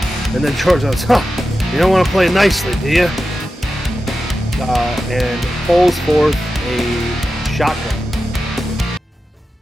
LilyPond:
<<
  \new Staff \with { instrumentName = "Distorted electric guitar" } { \clef bass \time 4/4 \key d \phrygian \tempo 4 = 133 <d, a, d>8 <d, a,>8 <ees, bes, ees>8 <d, a,>8 <d, a,>8 <d, a, d>8 <d, a,>8 <bes, f bes>8 | <d, a,>8 <d, a, d>4 <g, d g>8 <d, a,>8 <ees, bes, ees>8 <gis, ees gis>8 r8 | <d, a, d>8 <d, a,>8 <ees, bes, ees>8 <d, a,>8 <d, a,>8 <d, a, d>8 <d, a,>8 <bes, f bes>8 | <ees, bes, ees>4 <f, c f>4 <a, e a>8 <d, a, d>8 <ees, bes, ees>4 |
<d, a, d>8 <d, a,>8 <ees, bes, ees>8 <d, a,>8 <d, a,>8 <d, a, d>8 <d, a,>8 <bes, f bes>8 | }
  \new Staff \with { instrumentName = "Fingered electric bass" } { \clef bass \time 4/4 \key d \phrygian d,,8 d,,8 ees,,8 d,,8 d,,8 d,,8 d,,8 bes,,8 | d,,8 d,,4 g,,8 d,,8 ees,,8 gis,,8 r8 | d,,8 d,,8 ees,,8 d,,8 d,,8 d,,8 d,,8 bes,,8 | ees,,4 f,,4 a,,8 d,,8 ees,,4 |
d,,8 d,,8 ees,,8 d,,8 d,,8 d,,8 d,,8 bes,,8 | }
  \new DrumStaff \with { instrumentName = "Drums" } \drummode { \time 4/4 <cymc bd>8 <cymc bd>8 <cymc sn>8 <cymc bd>8 <cymc bd>8 <cymc bd>8 <cymc sn>16 sn16 <cymc bd>8 | <cymc bd>8 <cymc bd>8 <cymc sn>8 <cymc bd>8 <cymc bd>8 <cymc bd>8 <cymc sn>16 sn16 cymc8 | <cymc bd>8 <cymc bd>8 <cymc sn>8 <cymc bd>8 <cymc bd>8 <cymc bd>8 <cymc sn>8 <cymc bd>8 | <cymc bd>8 cymc8 <cymc sn>8 cymc8 <cymc bd>8 <cymc bd>8 <cymc sn>16 sn16 cymc8 |
<cymc bd>8 <cymc bd>8 <cymc sn>8 <cymc bd>8 <cymc bd>8 <cymc bd>8 <cymc sn>16 sn16 <cymc bd>8 | }
>>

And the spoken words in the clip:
and then George goes huh you don't want to play nicely do you uh, and pulls forth a shotgun.